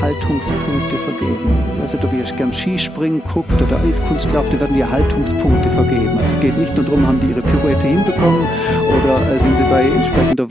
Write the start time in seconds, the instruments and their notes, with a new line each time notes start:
Already playing: string section G3 B3 B4 E5, violin section B4 B5
0.00 french horn section G4
0.22 double bass section E1, cello section E2, viola section G3 B3, violin section A#4 A#5
0.46 double bass section E1, cello section E2, viola section E3 G3, french horn section E4, violin section C#5 C#6
0.72 double bass section E1, cello section E2, viola section G3 B3
1.22 violin section B4 B5, taiko low
1.47 double bass section E1, cello section E2, viola section E3 G3, violin section G4 G5, french horn section G4, taiko
1.73 double bass section E1, cello section E2, viola section G3 B3
1.98 viola section B3, taiko low
2.24 double bass section E1, cello section E2
2.48 double bass section E1, cello section E2
2.73 double bass section E1, cello section E2, viola section G3
3.00 viola section B3
3.25 taiko low
3.49 double bass section E1, timpani E2, cello section E2, viola section E3 G#3, french horn section B3, string section B3 G#4 B4 E5, flute B4, violin section B4, concert bass drum, taiko, crash
3.75 double bass section E1, cello section E2, viola section B3 E4, taiko low
3.99 double bass section E1, cello section E2, viola section G#3 B3, french horn section F#4, flute F#5, violin section F#5
4.15 french horn section E4, violin section E5, flute E5
4.23 double bass section E1, cello section E2, viola section E3 G#3
4.30 french horn section A4, flute A5, violin section A5
4.47 double bass section E1, cello section E2, viola section B3 E4, french horn section G#4, violin section G#5, flute G#5
4.73 double bass section E1, cello section E2, viola section G#3 B3
4.97 double bass section E1, cello section E2, viola section E3 G#3, taiko
5.21 double bass section E1, cello section E2, viola section B3 E4, french horn section E4, violin section E5, flute E5, taiko low
5.46 double bass section E1, cello section E2, timpani E2, viola section C#3 F#3, string section A3 A4 C#5 F#5, french horn section F#4, violin section F#5, flute F#5, taiko
5.72 double bass section E1, cello section E2, viola section A3 C#4, taiko low
5.97 double bass section E1, cello section E2, viola section F#3 A3
6.19 double bass section E1, cello section E2, viola section C#3 F#3, french horn section D4, violin section D5, flute D5
6.45 double bass section E1, cello section E2, viola section A3 C#4, french horn section C#4, violin section C#5, flute C#5
6.71 double bass section E1, cello section E2, viola section F#3 A3
6.95 double bass section E1, cello section E2, viola section C#3 F#3, taiko
7.20 double bass section E1, cello section E2, viola section A3 C#4, taiko low
7.43 double bass section E1, cello section E2, viola section C#3 E3, french horn section C#4, violin section C#5, flute C#5, string section E5, taiko
7.69 double bass section E1, cello section E2, viola section A3 C#4, taiko low
7.92 double bass section E1, cello section E2, viola section E3 A3, french horn section G#4, violin section G#5, flute G#5
8.08 french horn section F#4, violin section F#5, flute F#5
8.17 double bass section E1, cello section E2, viola section C#3 E3
8.25 french horn section B4, violin section B5, flute B5
8.40 double bass section E1, cello section E2, viola section A3 C#4, french horn section A4, flute A5, violin section A5
8.67 double bass section E1, cello section E2, viola section E3 A3
8.91 double bass section E1, cello section E2, viola section C#3 E3, taiko
9.15 double bass section E1, cello section E2, viola section A3 C#4, french horn section E4, violin section E5, flute E5, taiko low
9.39 double bass section E1, timpani E2, cello section E2, viola section D3 F#3, french horn section F#4, string section D5 F#5, flute F#5, violin section F#5, taiko
9.65 double bass section E1, cello section E2, viola section A3 D4, taiko low
9.90 double bass section E1, cello section E2, viola section F#3 A3
10.12 double bass section E1, cello section E2, viola section D3 F#3, french horn section E4, flute E5, violin section E5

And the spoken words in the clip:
Haltungspunkte vergeben. Ich weiß nicht, ob ihr gern Skispringen guckt oder Eiskunstlauf, da werden ja Haltungspunkte vergeben. Also es geht nicht nur darum, haben die ihre Pirouette hinbekommen oder äh, sind sie bei entsprechender